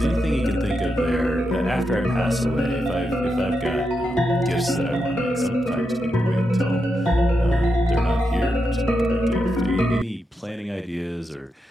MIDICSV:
0, 0, Header, 1, 6, 480
1, 0, Start_track
1, 0, Tempo, 534759
1, 879, Time_signature, 4, 2, 24, 8
1, 3277, Tempo, 507185
1, 4717, Tempo, 476948
1, 6157, Tempo, 454545
1, 9763, End_track
2, 0, Start_track
2, 0, Title_t, "Bronze metallophone"
2, 0, Program_c, 0, 11
2, 36, Note_on_c, 0, 73, 67
2, 157, Note_off_c, 0, 73, 0
2, 278, Note_on_c, 0, 71, 65
2, 398, Note_off_c, 0, 71, 0
2, 633, Note_on_c, 0, 77, 77
2, 756, Note_off_c, 0, 77, 0
2, 1000, Note_on_c, 0, 66, 62
2, 1120, Note_off_c, 0, 66, 0
2, 1244, Note_on_c, 0, 70, 60
2, 1362, Note_off_c, 0, 70, 0
2, 1602, Note_on_c, 0, 65, 68
2, 1721, Note_off_c, 0, 65, 0
2, 1969, Note_on_c, 0, 73, 73
2, 2085, Note_off_c, 0, 73, 0
2, 2203, Note_on_c, 0, 71, 60
2, 2323, Note_off_c, 0, 71, 0
2, 2565, Note_on_c, 0, 77, 77
2, 2684, Note_off_c, 0, 77, 0
2, 2927, Note_on_c, 0, 78, 58
2, 3044, Note_off_c, 0, 78, 0
2, 3160, Note_on_c, 0, 77, 61
2, 3278, Note_off_c, 0, 77, 0
2, 3520, Note_on_c, 0, 82, 75
2, 3645, Note_off_c, 0, 82, 0
2, 3889, Note_on_c, 0, 73, 66
2, 4010, Note_off_c, 0, 73, 0
2, 4132, Note_on_c, 0, 77, 68
2, 4250, Note_off_c, 0, 77, 0
2, 4491, Note_on_c, 0, 77, 75
2, 4605, Note_off_c, 0, 77, 0
2, 4844, Note_on_c, 0, 70, 62
2, 4965, Note_off_c, 0, 70, 0
2, 5090, Note_on_c, 0, 71, 61
2, 5210, Note_off_c, 0, 71, 0
2, 5452, Note_on_c, 0, 71, 60
2, 5571, Note_off_c, 0, 71, 0
2, 5814, Note_on_c, 0, 73, 63
2, 5928, Note_off_c, 0, 73, 0
2, 6049, Note_on_c, 0, 71, 67
2, 6162, Note_off_c, 0, 71, 0
2, 6402, Note_on_c, 0, 73, 82
2, 6523, Note_off_c, 0, 73, 0
2, 6765, Note_on_c, 0, 73, 69
2, 6884, Note_off_c, 0, 73, 0
2, 7001, Note_on_c, 0, 73, 56
2, 7122, Note_off_c, 0, 73, 0
2, 7245, Note_on_c, 0, 78, 73
2, 7363, Note_off_c, 0, 78, 0
2, 7488, Note_on_c, 0, 78, 72
2, 7605, Note_off_c, 0, 78, 0
2, 7727, Note_on_c, 0, 77, 71
2, 7844, Note_off_c, 0, 77, 0
2, 7973, Note_on_c, 0, 77, 71
2, 8087, Note_off_c, 0, 77, 0
2, 8210, Note_on_c, 0, 71, 70
2, 8325, Note_off_c, 0, 71, 0
2, 8454, Note_on_c, 0, 71, 68
2, 8567, Note_off_c, 0, 71, 0
2, 8691, Note_on_c, 0, 71, 74
2, 8805, Note_off_c, 0, 71, 0
2, 8929, Note_on_c, 0, 70, 64
2, 9044, Note_off_c, 0, 70, 0
2, 9169, Note_on_c, 0, 65, 64
2, 9284, Note_off_c, 0, 65, 0
2, 9408, Note_on_c, 0, 66, 80
2, 9523, Note_off_c, 0, 66, 0
2, 9644, Note_on_c, 0, 66, 73
2, 9762, Note_off_c, 0, 66, 0
2, 9763, End_track
3, 0, Start_track
3, 0, Title_t, "Bronze metallophone"
3, 0, Program_c, 1, 11
3, 155, Note_on_c, 1, 70, 80
3, 276, Note_off_c, 1, 70, 0
3, 397, Note_on_c, 1, 73, 78
3, 516, Note_on_c, 1, 71, 63
3, 518, Note_off_c, 1, 73, 0
3, 638, Note_off_c, 1, 71, 0
3, 759, Note_on_c, 1, 73, 70
3, 878, Note_on_c, 1, 71, 86
3, 879, Note_off_c, 1, 73, 0
3, 999, Note_off_c, 1, 71, 0
3, 1121, Note_on_c, 1, 71, 67
3, 1241, Note_off_c, 1, 71, 0
3, 1356, Note_on_c, 1, 66, 68
3, 1478, Note_off_c, 1, 66, 0
3, 1482, Note_on_c, 1, 70, 74
3, 1601, Note_off_c, 1, 70, 0
3, 1722, Note_on_c, 1, 66, 73
3, 1837, Note_on_c, 1, 70, 79
3, 1842, Note_off_c, 1, 66, 0
3, 1959, Note_off_c, 1, 70, 0
3, 2081, Note_on_c, 1, 70, 63
3, 2201, Note_off_c, 1, 70, 0
3, 2325, Note_on_c, 1, 73, 89
3, 2443, Note_off_c, 1, 73, 0
3, 2444, Note_on_c, 1, 71, 73
3, 2563, Note_off_c, 1, 71, 0
3, 2688, Note_on_c, 1, 73, 67
3, 2802, Note_on_c, 1, 71, 82
3, 2805, Note_off_c, 1, 73, 0
3, 2922, Note_off_c, 1, 71, 0
3, 3047, Note_on_c, 1, 73, 72
3, 3163, Note_off_c, 1, 73, 0
3, 3283, Note_on_c, 1, 78, 66
3, 3404, Note_off_c, 1, 78, 0
3, 3410, Note_on_c, 1, 77, 67
3, 3529, Note_off_c, 1, 77, 0
3, 3648, Note_on_c, 1, 78, 69
3, 3767, Note_on_c, 1, 77, 101
3, 3769, Note_off_c, 1, 78, 0
3, 3889, Note_off_c, 1, 77, 0
3, 4010, Note_on_c, 1, 78, 76
3, 4130, Note_off_c, 1, 78, 0
3, 4247, Note_on_c, 1, 73, 83
3, 4359, Note_on_c, 1, 71, 64
3, 4366, Note_off_c, 1, 73, 0
3, 4481, Note_off_c, 1, 71, 0
3, 4605, Note_on_c, 1, 73, 75
3, 4718, Note_on_c, 1, 71, 98
3, 4720, Note_off_c, 1, 73, 0
3, 4842, Note_off_c, 1, 71, 0
3, 4963, Note_on_c, 1, 73, 74
3, 5086, Note_off_c, 1, 73, 0
3, 5207, Note_on_c, 1, 70, 80
3, 5322, Note_on_c, 1, 66, 65
3, 5329, Note_off_c, 1, 70, 0
3, 5446, Note_off_c, 1, 66, 0
3, 5568, Note_on_c, 1, 70, 73
3, 5685, Note_on_c, 1, 66, 86
3, 5688, Note_off_c, 1, 70, 0
3, 5805, Note_off_c, 1, 66, 0
3, 5927, Note_on_c, 1, 70, 70
3, 6043, Note_off_c, 1, 70, 0
3, 6158, Note_on_c, 1, 73, 83
3, 6280, Note_off_c, 1, 73, 0
3, 6283, Note_on_c, 1, 70, 62
3, 6403, Note_off_c, 1, 70, 0
3, 6525, Note_on_c, 1, 71, 53
3, 6637, Note_on_c, 1, 77, 100
3, 6644, Note_off_c, 1, 71, 0
3, 6760, Note_off_c, 1, 77, 0
3, 6885, Note_on_c, 1, 71, 71
3, 7004, Note_off_c, 1, 71, 0
3, 7118, Note_on_c, 1, 77, 65
3, 7240, Note_off_c, 1, 77, 0
3, 7359, Note_on_c, 1, 77, 85
3, 7480, Note_off_c, 1, 77, 0
3, 7601, Note_on_c, 1, 82, 88
3, 7721, Note_off_c, 1, 82, 0
3, 7836, Note_on_c, 1, 78, 79
3, 7958, Note_off_c, 1, 78, 0
3, 8076, Note_on_c, 1, 73, 86
3, 8199, Note_off_c, 1, 73, 0
3, 8322, Note_on_c, 1, 73, 86
3, 8441, Note_off_c, 1, 73, 0
3, 8558, Note_on_c, 1, 70, 106
3, 8679, Note_off_c, 1, 70, 0
3, 8792, Note_on_c, 1, 73, 81
3, 8916, Note_off_c, 1, 73, 0
3, 9030, Note_on_c, 1, 66, 82
3, 9155, Note_off_c, 1, 66, 0
3, 9285, Note_on_c, 1, 61, 80
3, 9402, Note_off_c, 1, 61, 0
3, 9518, Note_on_c, 1, 70, 114
3, 9639, Note_off_c, 1, 70, 0
3, 9763, End_track
4, 0, Start_track
4, 0, Title_t, "Bronze metallophone"
4, 0, Program_c, 2, 11
4, 0, Note_on_c, 2, 58, 79
4, 402, Note_off_c, 2, 58, 0
4, 408, Note_on_c, 2, 61, 68
4, 875, Note_on_c, 2, 59, 94
4, 884, Note_off_c, 2, 61, 0
4, 1358, Note_off_c, 2, 59, 0
4, 1358, Note_on_c, 2, 54, 89
4, 1840, Note_off_c, 2, 54, 0
4, 1840, Note_on_c, 2, 58, 86
4, 2315, Note_on_c, 2, 61, 81
4, 2321, Note_off_c, 2, 58, 0
4, 2799, Note_off_c, 2, 61, 0
4, 2805, Note_on_c, 2, 59, 91
4, 3277, Note_on_c, 2, 66, 102
4, 3279, Note_off_c, 2, 59, 0
4, 3768, Note_off_c, 2, 66, 0
4, 3770, Note_on_c, 2, 65, 95
4, 4249, Note_off_c, 2, 65, 0
4, 4260, Note_on_c, 2, 61, 79
4, 4720, Note_on_c, 2, 59, 97
4, 4725, Note_off_c, 2, 61, 0
4, 5209, Note_off_c, 2, 59, 0
4, 5222, Note_on_c, 2, 58, 80
4, 5689, Note_on_c, 2, 54, 79
4, 5695, Note_off_c, 2, 58, 0
4, 6151, Note_on_c, 2, 61, 79
4, 6159, Note_off_c, 2, 54, 0
4, 6639, Note_off_c, 2, 61, 0
4, 6654, Note_on_c, 2, 65, 85
4, 7111, Note_off_c, 2, 65, 0
4, 7123, Note_on_c, 2, 65, 93
4, 7602, Note_off_c, 2, 65, 0
4, 7604, Note_on_c, 2, 70, 79
4, 8082, Note_off_c, 2, 70, 0
4, 8082, Note_on_c, 2, 61, 71
4, 8561, Note_off_c, 2, 61, 0
4, 8562, Note_on_c, 2, 58, 99
4, 9041, Note_off_c, 2, 58, 0
4, 9058, Note_on_c, 2, 54, 95
4, 9528, Note_off_c, 2, 54, 0
4, 9538, Note_on_c, 2, 58, 103
4, 9763, Note_off_c, 2, 58, 0
4, 9763, End_track
5, 0, Start_track
5, 0, Title_t, "Kettle gongs"
5, 0, Program_c, 3, 14
5, 0, Note_on_c, 3, 34, 95
5, 0, Note_on_c, 3, 70, 67
5, 359, Note_off_c, 3, 70, 0
5, 400, Note_on_c, 3, 59, 40
5, 472, Note_off_c, 3, 59, 0
5, 881, Note_on_c, 3, 71, 72
5, 1368, Note_on_c, 3, 59, 38
5, 1440, Note_off_c, 3, 59, 0
5, 1825, Note_off_c, 3, 34, 0
5, 1845, Note_on_c, 3, 47, 52
5, 2287, Note_off_c, 3, 71, 0
5, 2324, Note_on_c, 3, 59, 49
5, 2396, Note_off_c, 3, 59, 0
5, 2808, Note_on_c, 3, 71, 65
5, 3244, Note_off_c, 3, 47, 0
5, 3285, Note_on_c, 3, 59, 42
5, 3361, Note_off_c, 3, 59, 0
5, 3775, Note_on_c, 3, 47, 62
5, 4214, Note_off_c, 3, 71, 0
5, 4255, Note_on_c, 3, 59, 43
5, 4331, Note_off_c, 3, 59, 0
5, 4726, Note_on_c, 3, 71, 77
5, 5171, Note_off_c, 3, 47, 0
5, 5211, Note_on_c, 3, 59, 43
5, 5292, Note_off_c, 3, 59, 0
5, 5686, Note_on_c, 3, 46, 67
5, 6122, Note_off_c, 3, 71, 0
5, 6160, Note_on_c, 3, 59, 36
5, 6244, Note_off_c, 3, 59, 0
5, 6642, Note_on_c, 3, 65, 69
5, 6696, Note_on_c, 3, 34, 99
5, 7079, Note_off_c, 3, 46, 0
5, 7123, Note_on_c, 3, 59, 41
5, 7207, Note_off_c, 3, 59, 0
5, 8038, Note_off_c, 3, 65, 0
5, 8084, Note_on_c, 3, 59, 53
5, 8168, Note_off_c, 3, 59, 0
5, 8564, Note_on_c, 3, 70, 72
5, 9041, Note_on_c, 3, 59, 48
5, 9126, Note_off_c, 3, 59, 0
5, 9504, Note_off_c, 3, 34, 0
5, 9526, Note_on_c, 3, 46, 65
5, 9763, Note_off_c, 3, 46, 0
5, 9763, Note_off_c, 3, 70, 0
5, 9763, End_track
6, 0, Start_track
6, 0, Title_t, "Bronze metallophone"
6, 0, Program_c, 4, 11
6, 0, Note_on_c, 4, 58, 67
6, 880, Note_off_c, 4, 58, 0
6, 884, Note_on_c, 4, 59, 87
6, 1841, Note_on_c, 4, 58, 70
6, 1843, Note_off_c, 4, 59, 0
6, 2803, Note_off_c, 4, 58, 0
6, 2804, Note_on_c, 4, 59, 86
6, 3770, Note_off_c, 4, 59, 0
6, 3770, Note_on_c, 4, 53, 81
6, 4715, Note_on_c, 4, 59, 68
6, 4719, Note_off_c, 4, 53, 0
6, 5686, Note_off_c, 4, 59, 0
6, 5691, Note_on_c, 4, 54, 75
6, 6644, Note_off_c, 4, 54, 0
6, 6645, Note_on_c, 4, 53, 90
6, 7603, Note_off_c, 4, 53, 0
6, 7607, Note_on_c, 4, 58, 77
6, 8563, Note_off_c, 4, 58, 0
6, 8564, Note_on_c, 4, 58, 85
6, 9508, Note_off_c, 4, 58, 0
6, 9521, Note_on_c, 4, 58, 86
6, 9763, Note_off_c, 4, 58, 0
6, 9763, End_track
0, 0, End_of_file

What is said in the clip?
Anything you can think of there uh, after I pass away? If I've if I've got um, gifts that I want to make, sometimes people wait until uh, they're not here to make a big gift. Any any planning ideas or